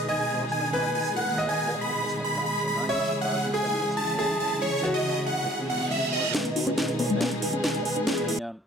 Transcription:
0.00 2.86 B2 medium
0.00 2.86 D#3 medium
0.00 6.30 G#3 medium
0.00 2.86 D#4 medium
0.00 6.30 G#4 medium
0.09 0.65 D#5 medium
0.09 0.40 G#5 medium
0.52 0.68 G#5 medium
0.73 1.29 B4 medium
0.73 0.89 G#5 medium
0.95 1.11 G#5 medium
1.16 1.40 F#5 loud
1.38 2.80 D#5 medium
1.49 1.73 G#5 loud
1.81 2.13 B5 medium
2.24 2.40 B5 medium
2.46 2.62 B5 medium
2.68 2.83 B5 medium
2.89 6.31 C#3 medium
2.89 6.31 E3 medium
2.89 6.31 E4 medium
2.89 3.45 C#5 medium
2.89 3.13 E5 medium
3.21 3.45 F#5 loud
3.54 4.10 G#4 medium
3.54 3.86 G#5 loud
3.97 4.13 A5 medium
4.19 4.75 G#4 medium
4.19 4.34 A5 medium
4.40 4.56 A5 medium
4.62 4.85 C#5 loud
4.83 6.26 F#4 medium
4.94 5.18 D#5 medium
5.26 5.58 F#5 loud
5.48 reverse cymbal medium
5.70 5.85 F#5 medium
5.91 6.07 E5 medium
6.13 6.29 D#5 medium
6.34 8.05 B2 medium
6.34 8.05 D#3 medium
6.34 8.39 G#3 medium
6.34 6.37 C#4 loud
6.34 8.05 D#4 medium
6.34 8.39 G#4 medium
6.34 6.58 B4 medium
6.34 6.58 D#5 loud
6.34 snare soft
6.34 closed hi-hat medium
6.34 riser medium
6.45 6.51 B3 medium
6.45 closed hi-hat medium
6.56 6.60 D#4 medium
6.56 open hi-hat loud
6.67 6.71 C#4 loud
6.67 6.90 B4 medium
6.67 6.91 D#5 loud
6.67 closed hi-hat medium
6.78 6.82 C#4 medium
6.78 snare medium
6.78 closed hi-hat medium
6.88 6.94 C#4 medium
6.88 closed hi-hat medium
6.99 7.02 B3 medium
6.99 7.31 B4 medium
6.99 7.31 G#5 medium
6.99 open hi-hat medium
7.10 7.16 G#3 medium
7.10 closed hi-hat medium
7.21 7.25 B3 medium
7.21 snare medium
7.21 closed hi-hat medium
7.31 7.36 G#3 medium
7.31 closed hi-hat medium
7.42 7.46 D#4 medium
7.42 7.58 B4 medium
7.42 7.58 G#5 medium
7.42 open hi-hat loud
7.53 7.57 C#4 loud
7.53 closed hi-hat medium
7.64 7.68 C#4 medium
7.64 7.80 B4 medium
7.64 7.80 G#5 medium
7.64 snare medium
7.64 closed hi-hat medium
7.75 7.81 D#4 medium
7.75 closed hi-hat medium
7.85 7.88 G#4 medium
7.85 8.01 B4 medium
7.85 8.01 G#5 medium
7.85 open hi-hat medium
7.96 7.99 D#4 medium
7.96 closed hi-hat medium
8.07 8.39 B2 medium
8.07 8.39 E3 medium
8.07 8.09 C#4 loud
8.07 8.39 E4 medium
8.07 8.31 G#4 medium
8.07 8.31 B4 medium
8.07 snare medium
8.07 closed hi-hat medium
8.18 8.24 B3 medium
8.18 closed hi-hat medium
8.28 8.32 E4 medium
8.28 open hi-hat loud

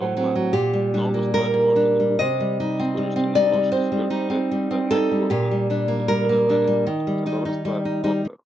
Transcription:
0.00 0.50 A2 soft
0.00 0.15 F#3 soft
0.00 0.54 A3 soft
0.00 0.52 C5 medium
0.17 0.34 F#3 soft
0.17 0.51 C4 soft
0.35 0.54 F#3 soft
0.53 2.15 A#2 soft
0.53 1.29 G4 medium
0.73 0.93 G3 soft
0.94 1.33 G3 soft
0.94 1.75 D4 soft
1.14 1.52 A#3 soft
1.34 1.74 G3 soft
1.34 2.16 A#4 medium
1.54 2.19 A#3 soft
1.76 1.99 G3 soft
1.76 2.15 D4 soft
2.00 2.20 G3 soft
2.19 3.69 C3 medium
2.19 3.31 D#5 medium
2.40 2.59 G3 soft
2.60 2.96 G3 soft
2.60 3.36 D#4 soft
2.79 3.15 C4 soft
2.97 3.35 G3 soft
3.16 3.71 C4 soft
3.35 3.52 G3 soft
3.35 4.09 D#4 soft
3.35 3.71 D5 medium
3.53 3.91 G3 soft
3.72 4.29 C4 soft
3.72 4.85 C5 medium
3.92 4.09 G3 soft
4.10 4.50 G3 soft
4.10 4.91 D#4 soft
4.30 4.70 C4 soft
4.51 4.91 G3 soft
4.71 5.30 C4 soft
4.91 5.10 G3 soft
4.91 5.27 D#4 medium
4.91 5.29 A4 medium
5.11 5.31 G3 soft
5.30 6.83 A#2 medium
5.30 6.05 G4 medium
5.51 5.69 G3 soft
5.70 6.08 G3 soft
5.70 6.49 D4 soft
5.88 6.28 A#3 soft
6.08 6.48 G3 medium
6.08 7.21 A#4 medium
6.29 6.87 A#3 soft
6.49 6.66 G3 soft
6.49 6.84 D4 soft
6.67 6.87 G3 soft
6.87 8.28 D#3 medium
7.07 7.25 G3 soft
7.26 7.64 G3 soft
7.26 7.44 D#4 soft
7.45 7.84 D#4 soft
7.65 8.02 G3 medium
7.85 8.03 D#4 soft
8.04 8.24 G3 soft
8.04 8.28 D#4 medium

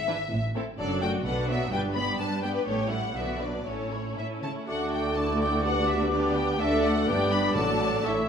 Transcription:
0.00 0.21 G#1 medium
0.00 0.21 G#2 medium
0.00 0.42 E5 medium
0.08 0.15 E3 soft
0.08 0.15 D4 soft
0.08 0.16 E4 soft
0.08 0.16 B4 soft
0.31 0.68 A1 medium
0.31 0.69 A2 medium
0.55 0.63 A3 soft
0.55 0.63 C4 medium
0.55 0.63 E4 soft
0.55 0.64 A4 soft
0.78 1.17 F#1 medium
0.78 1.19 F#2 medium
0.78 1.00 F#3 soft
0.78 1.00 D4 soft
0.78 1.01 A4 soft
0.78 1.00 D5 medium
1.01 1.25 A3 soft
1.01 1.25 F#4 soft
1.01 1.25 D5 soft
1.01 1.10 G5 medium
1.24 1.64 B1 medium
1.24 1.66 B2 medium
1.24 1.47 D3 soft
1.24 1.47 D4 soft
1.24 1.47 B4 soft
1.24 1.48 F#5 medium
1.49 1.72 F#3 soft
1.49 1.72 B3 soft
1.49 1.72 F#4 soft
1.49 1.72 D5 soft
1.49 1.72 E5 medium
1.72 2.11 G1 soft
1.72 2.13 G2 medium
1.72 1.94 G3 soft
1.72 1.94 D4 soft
1.72 1.94 B4 soft
1.72 1.80 G5 medium
1.95 2.19 B3 soft
1.95 2.20 G4 soft
1.95 2.19 D5 soft
1.95 2.18 B5 medium
2.19 2.61 G2 medium
2.19 2.43 G3 soft
2.19 2.43 D4 soft
2.19 2.43 B4 soft
2.19 2.42 A5 medium
2.43 2.66 B3 soft
2.43 2.67 G4 soft
2.43 2.67 D5 soft
2.43 2.54 G5 medium
2.55 2.66 B4 soft
2.66 3.07 A1 soft
2.66 3.09 A2 soft
2.66 2.89 A3 soft
2.66 2.89 C#4 soft
2.66 2.90 G4 soft
2.66 2.90 A4 soft
2.66 2.90 C#5 medium
2.90 3.15 G3 soft
2.90 3.15 A3 soft
2.90 3.15 E4 soft
2.90 3.15 G4 soft
2.90 3.16 F#5 medium
3.15 3.58 B1 soft
3.15 3.60 B2 soft
3.15 3.39 D3 soft
3.15 3.39 B3 soft
3.15 3.40 F#4 soft
3.15 3.40 D5 soft
3.15 3.41 E5 soft
3.40 3.66 F#3 soft
3.40 3.66 D4 soft
3.40 3.66 B4 soft
3.40 3.67 D5 soft
3.65 4.09 A1 soft
3.65 4.11 A2 soft
3.65 3.90 C#4 soft
3.65 3.90 E4 soft
3.65 3.90 A4 soft
3.65 4.18 C#5 soft
3.92 4.17 A3 soft
3.92 4.17 C#4 soft
3.92 4.18 E4 soft
3.92 4.17 C#5 soft
4.17 4.25 A2 soft
4.17 4.43 C#4 soft
4.17 4.43 E4 soft
4.17 4.43 A4 soft
4.17 4.26 E5 soft
4.43 4.51 C#3 soft
4.43 4.67 A3 soft
4.43 4.68 C#4 soft
4.43 4.68 E4 soft
4.43 4.68 C#5 soft
4.43 4.51 A5 soft
4.67 6.56 D2 soft
4.67 5.60 A3 soft
4.67 6.08 A3 soft
4.67 5.65 A3 soft
4.67 6.56 D4 soft
4.67 5.13 D4 soft
4.67 5.66 F#4 soft
4.67 5.13 F#4 soft
4.67 5.13 A4 soft
4.67 6.56 D5 soft
4.67 4.92 F#5 medium
4.67 6.56 D6 soft
4.92 5.16 G5 medium
5.16 5.65 E4 soft
5.16 6.11 F#4 soft
5.16 6.11 D5 soft
5.16 5.40 A5 medium
5.40 5.64 G5 soft
5.64 6.59 B3 soft
5.64 6.60 B3 soft
5.64 6.11 D4 soft
5.64 6.60 G4 soft
5.64 5.87 F#5 medium
5.87 6.12 E5 medium
6.11 6.59 B3 soft
6.11 6.59 D4 soft
6.11 6.59 G4 soft
6.11 6.59 B4 soft
6.11 6.35 D5 medium
6.35 6.59 G5 medium
6.59 7.04 D2 medium
6.59 7.04 D2 soft
6.59 7.09 A3 soft
6.59 7.04 A3 soft
6.59 7.05 A3 soft
6.59 7.04 D4 soft
6.59 7.05 D4 medium
6.59 7.04 A4 medium
6.59 7.09 A4 medium
6.59 8.06 D5 medium
6.59 7.04 D5 medium
6.59 6.84 E5 medium
6.59 8.06 D6 medium
6.84 7.08 F#5 medium
7.07 7.56 G1 soft
7.07 7.56 G2 medium
7.07 7.57 G3 soft
7.07 7.56 B3 soft
7.07 7.56 B3 medium
7.07 7.55 D4 soft
7.07 7.55 D4 medium
7.07 7.55 G4 soft
7.07 7.57 B4 medium
7.07 7.54 D5 medium
7.07 7.31 G5 medium
7.31 7.55 B5 medium
7.55 8.04 A1 soft
7.55 8.01 A2 medium
7.55 8.03 A2 soft
7.55 8.05 F#3 soft
7.55 8.03 A3 soft
7.55 8.04 D4 soft
7.55 8.04 F#4 soft
7.55 8.29 A4 soft
7.55 8.04 D5 soft
7.55 8.03 A5 medium
8.04 8.29 A1 soft
8.04 8.29 A2 soft
8.04 8.29 A3 soft
8.04 8.13 A3 soft
8.04 8.29 A3 soft
8.04 8.29 C#4 soft
8.04 8.29 E4 soft
8.04 8.13 A4 soft
8.04 8.29 C#5 soft
8.04 8.29 E5 medium
8.04 8.29 E6 soft

